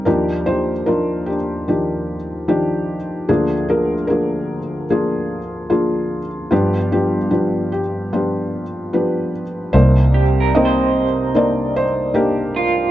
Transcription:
0.05 D#2 F3 D4 D#4 G4 A#4
0.46 F3 D4 D#4 G4 C5
0.86 F3 D4 D#4 F4 A#4
1.26 D4 G4
1.68 D#3 F3 D4 G4
2.48 D#3 F3 D4 G4
3.29 D2 D3 F3 A#3 D4 F4 G#4
3.69 F3 A#3 D4 G#4 A#4
4.07 F3 A#3 D4 G#4 A#4
4.90 F3 A#3 D4 F4 G#4
5.70 F3 A#3 D4 F4 G#4
6.51 G1 G2 F3 B3 D4 F4 G4
6.92 F3 B3 D4 G4
7.31 F3 B3 D4 G4
7.72 G4
8.13 F3 B3 D4 F4 G4
8.93 F3 B3 D4 G4 B4
9.73 C2 C3 A#3 D#4 C5 D5
10.14 G4
10.40 A#4
10.55 A#3 C4 D#4 C5 D#5
10.65 C5
11.34 A#3 D4 D#4 C5 D5
11.39 A#4
11.76 C5
12.14 A#3 D4 D#4 G4 A#4
12.56 F4

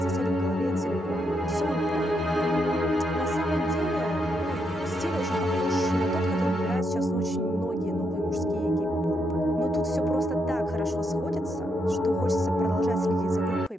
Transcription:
Already playing: E2 E3 D#4 G#4
3.37 F#2 F#3 C#4 A4
6.83 E2 E3 D#4 G#4
10.28 F#2 F#3 C#4 A4

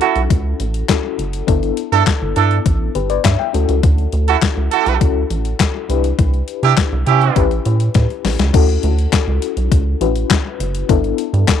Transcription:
Already playing: C#4 E4 F#4 A4
0.01 E4 F#4 A4, closed hi-hat
0.16 B1, closed hi-hat
0.30 C#2, kick, closed hi-hat
0.60 A1, closed hi-hat
0.74 closed hi-hat
0.89 C#4 E4 F#4 A4, kick, snare, clap, closed hi-hat
1.19 F#1, closed hi-hat
1.33 closed hi-hat
1.47 G1 B3 D4 E4 A4, kick, closed hi-hat
1.63 closed hi-hat
1.77 closed hi-hat
1.92 G2 D4 E4 A4, closed hi-hat
2.06 kick, snare, clap, closed hi-hat
2.22 G1
2.36 G2 D4 E4 A4, closed hi-hat
2.51 closed hi-hat
2.66 A1, kick, closed hi-hat
2.95 G1 G4 B4, closed hi-hat
3.10 B4 D5, closed hi-hat
3.24 G2 C#5 E5, kick, snare, clap, closed hi-hat
3.39 E5 G5
3.53 D2 C#4 E4 F#4 A4, closed hi-hat
3.69 C#2, closed hi-hat
3.83 D2, kick, closed hi-hat
3.98 closed hi-hat
4.12 D2, closed hi-hat
4.28 E4 F#4 A4, closed hi-hat
4.42 kick, snare, clap, closed hi-hat
4.57 C#2
4.71 E4 F#4 A4, closed hi-hat
4.86 B1, closed hi-hat
5.01 C#2 C#4 E4 F#4 A4, kick, closed hi-hat
5.30 A1, closed hi-hat
5.45 closed hi-hat
5.59 kick, snare, clap, closed hi-hat
5.89 C2 D4 E4 G4 B4, closed hi-hat
6.04 closed hi-hat
6.19 C2, kick, closed hi-hat
6.34 closed hi-hat
6.48 closed hi-hat
6.63 C3 D4 E4 G4, closed hi-hat
6.77 kick, snare, clap, closed hi-hat
6.92 C2
7.07 C3 C#4 E4 G4, closed hi-hat
7.21 closed hi-hat
7.36 A1 C#4 E4 G4 B4, kick, closed hi-hat
7.51 closed hi-hat
7.65 A2, closed hi-hat
7.80 closed hi-hat
7.94 A2, kick, snare, closed hi-hat
8.10 closed hi-hat
8.25 A1, snare, open hi-hat
8.39 C#2, snare, closed hi-hat
8.53 D2 C#4 E4 F#4 A4, kick, closed hi-hat, crash
8.69 closed hi-hat
8.83 D2, closed hi-hat
8.99 closed hi-hat
9.12 kick, snare, clap, closed hi-hat
9.27 C#2
9.42 closed hi-hat
9.57 B1, closed hi-hat
9.72 C#2, kick, closed hi-hat
10.01 A1 C#4 E4 F#4 B4, closed hi-hat
10.16 closed hi-hat
10.30 kick, snare, clap, closed hi-hat
10.60 F#1, closed hi-hat
10.75 closed hi-hat
10.89 G1 B3 D4 E4 A4, kick, closed hi-hat
11.04 closed hi-hat
11.18 closed hi-hat
11.33 G2, closed hi-hat
11.48 kick, snare, clap, closed hi-hat

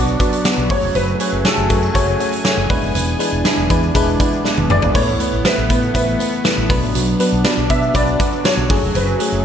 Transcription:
Already playing: B1 F#3 B3 D4 F#4 D5
0.07 shaker
0.19 B3 D4 F#4 D5, kick, closed hi-hat, shaker
0.32 closed hi-hat, shaker
0.44 B3 D4 F#4 D5, snare, closed hi-hat, shaker
0.57 B1, shaker
0.69 F#1 F#3 A3 C#4 F#4 G#4 C5 C#5 G#5, kick, open hi-hat
0.76 C#5
0.82 E1, shaker
0.95 F#1 F#3 B4, closed hi-hat, shaker
1.07 shaker
1.20 A3 C#4 F#4 G#4 C#5, closed hi-hat
1.32 F#1, shaker
1.44 A3 F#4 G#4 A4 C#5, snare, closed hi-hat, shaker
1.58 F#1, shaker
1.69 F#2 A3 B3 F#4 G#4 C#5, kick, closed hi-hat
1.82 C#4, shaker
1.94 F#1 A3 F#4 G#4 C#5, kick, closed hi-hat, shaker
2.08 shaker
2.19 A3 C#4 F#4 G#4 C#5, closed hi-hat, shaker
2.32 closed hi-hat, shaker
2.44 A3 F#4 G#4 C#5, snare, closed hi-hat, shaker
2.57 F#1, shaker
2.69 E1 E3 G#3 B3 D4 E4 B4, kick, open hi-hat
2.82 F#1, shaker
2.95 E1 B3, closed hi-hat, shaker
3.08 shaker
3.19 G#3 D4 E4 B4, closed hi-hat
3.32 E1, shaker
3.44 G#3 D4 E4 G#4 B4, snare, closed hi-hat, shaker
3.57 E1, shaker
3.69 E2 G#3 D4 E4 B4, kick, closed hi-hat
3.83 shaker
3.95 E1 G#3 B3 D4 E4 B4, kick, closed hi-hat, shaker
4.08 shaker
4.20 G#3 D4 E4 B4, kick, closed hi-hat, shaker
4.33 shaker
4.44 G#3 B3 D4 E4 B4, snare, shaker
4.57 E1, high tom, shaker
4.70 F#1 G#3 D4 E4 G#4 B4 D5, mid tom
4.82 G#1, floor tom, shaker
4.94 A1 E3 A3 B3 E4 B4 C#5, kick, splash, shaker
5.08 shaker
5.19 A3 B3 E4 B4, closed hi-hat
5.32 A1, shaker
5.44 A3 B3 E4 B4, snare, closed hi-hat, shaker
5.58 A1, shaker
5.69 A2 A3 B3 E4 B4, kick, closed hi-hat
5.83 shaker
5.94 A1 E3 A3 B3 E4 B4, kick, closed hi-hat, shaker
6.08 shaker
6.19 A3 B3 E4 B4, closed hi-hat, shaker
6.32 shaker
6.44 E3 A3 B3 E4 B4, snare, closed hi-hat, shaker
6.58 A1, shaker
6.69 B1 F#3 B3 D4 B4, kick, open hi-hat
6.83 A1, shaker
6.95 B1 F#3, closed hi-hat, shaker
7.07 shaker
7.19 F#3 B3 D4 B4, closed hi-hat
7.32 B1, shaker
7.44 F#3 B3 D4 B4, snare, closed hi-hat, shaker
7.57 B1, shaker
7.69 B2 F#3 B3 D4 B4 E5, kick, closed hi-hat
7.82 shaker
7.94 B1 F#3 B3 D4 B4 D5, kick, closed hi-hat, shaker
8.07 shaker
8.19 F#3 B3 D4 B4, kick, closed hi-hat, shaker
8.32 shaker
8.44 F#3 B3 D4 B4 C#5, snare, closed hi-hat, shaker
8.57 B1, shaker
8.69 F#1 F#3 A3 C#4 G#4, kick, open hi-hat
8.82 E1, shaker
8.95 F#1 F#3 B4, closed hi-hat, shaker
9.07 shaker
9.19 F#3 A3 C#4 G#4, closed hi-hat
9.32 F#1, shaker

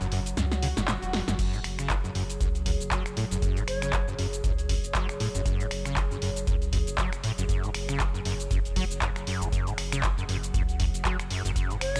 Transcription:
Already playing: F#3 F#4 F#5
0.01 F#1 F#2, closed hi-hat, shaker
0.12 F#2, open hi-hat
0.26 closed hi-hat, shaker
0.37 C#2 F#2, snare, closed hi-hat, swell, shaker
0.52 snare, closed hi-hat, shaker
0.63 C#3, open hi-hat
0.77 F#1 G#2, snare, closed hi-hat, shaker
0.88 A2, snare, clap, closed hi-hat, shaker
1.02 E1, closed hi-hat, shaker
1.13 E2, snare, open hi-hat
1.28 F#1 F#2, snare, closed hi-hat, shaker
1.39 F#2 G#4 C#5, kick, closed hi-hat, crash, shaker
1.53 A2, closed hi-hat, shaker
1.64 F#1, finger snap, open hi-hat
1.79 C#3, finger snap, closed hi-hat, shaker
1.90 F#3, kick, clap, closed hi-hat, shaker
2.04 F#1 F#2, shaker
2.15 F#2, open hi-hat
2.30 closed hi-hat, shaker
2.40 C#2 F#2, kick, closed hi-hat, shaker
2.55 closed hi-hat, shaker
2.66 F#2, kick, open hi-hat
2.80 F#1, closed hi-hat, shaker
2.91 F#3, kick, clap, closed hi-hat, shaker
3.06 F#1, finger snap, shaker
3.17 A2, open hi-hat
3.31 F#1 F#2, closed hi-hat, shaker
3.42 F#2, kick, closed hi-hat, shaker
3.57 A2, closed hi-hat, shaker
3.68 F#1 C#5, finger snap, open hi-hat
3.82 C#3, finger snap, closed hi-hat, shaker
3.93 F#3, kick, clap, closed hi-hat, shaker
4.07 F#1 F#2, shaker
4.19 F#2, open hi-hat
4.33 closed hi-hat, shaker
4.44 C#2 F#2, kick, closed hi-hat, shaker
4.58 closed hi-hat, shaker
4.69 F#2, kick, open hi-hat
4.84 F#1, closed hi-hat, shaker
4.95 F#3, kick, clap, closed hi-hat, shaker
5.09 F#1, finger snap, shaker
5.20 A2, open hi-hat
5.35 F#1 F#2, closed hi-hat, shaker
5.46 F#2, kick, closed hi-hat, shaker
5.60 A2, closed hi-hat, shaker
5.71 F#1, finger snap, open hi-hat
5.86 C#3, finger snap, closed hi-hat, shaker
5.96 F#3, kick, clap, closed hi-hat, shaker
6.11 F#1 F#2, shaker
6.22 F#2, open hi-hat
6.36 closed hi-hat, shaker
6.47 C#2 F#2, kick, closed hi-hat, shaker
6.62 closed hi-hat, shaker
6.73 F#2, kick, open hi-hat
6.87 F#1, closed hi-hat, shaker
6.98 F#3, kick, clap, closed hi-hat, shaker
7.13 F#1, finger snap, shaker
7.24 A2, open hi-hat
7.38 F#1 F#2, closed hi-hat, shaker
7.49 F#2, kick, closed hi-hat, shaker
7.64 A2, closed hi-hat, shaker
7.74 F#1, finger snap, open hi-hat
7.89 C#3, finger snap, shaker
8.00 F#3, kick, clap, closed hi-hat, shaker
8.14 F#1 F#2, shaker
8.25 F#2, open hi-hat
8.40 closed hi-hat, shaker
8.51 E1 F#2, kick, closed hi-hat, shaker
8.65 closed hi-hat, shaker
8.76 F#3, kick, open hi-hat
8.91 F#1, closed hi-hat, shaker
9.02 F#2, kick, clap, closed hi-hat, shaker
9.16 F#1, finger snap, shaker
9.27 F#2, open hi-hat
9.41 F#1 E2, closed hi-hat, shaker
9.52 F#2 F#5, kick, closed hi-hat, shaker
9.67 A2, closed hi-hat, shaker
9.78 F#1, finger snap, open hi-hat
9.92 C#3, finger snap, closed hi-hat, shaker
10.03 F#3, kick, clap, closed hi-hat, shaker
10.18 F#1 F#2, shaker
10.29 F#2, open hi-hat
10.43 closed hi-hat, shaker
10.54 C#2 F#2, kick, closed hi-hat, shaker
10.69 closed hi-hat, shaker
10.80 F#2, kick, open hi-hat
10.94 F#1, closed hi-hat, shaker
11.05 F#3, kick, clap, closed hi-hat, shaker
11.19 F#1, finger snap, shaker
11.30 F#2, open hi-hat
11.45 F#1 F#2, closed hi-hat, shaker
11.56 F#2, kick, closed hi-hat, shaker
11.70 A2, closed hi-hat, shaker
11.81 F#1 C#5, finger snap, open hi-hat
11.96 C#3, finger snap, closed hi-hat

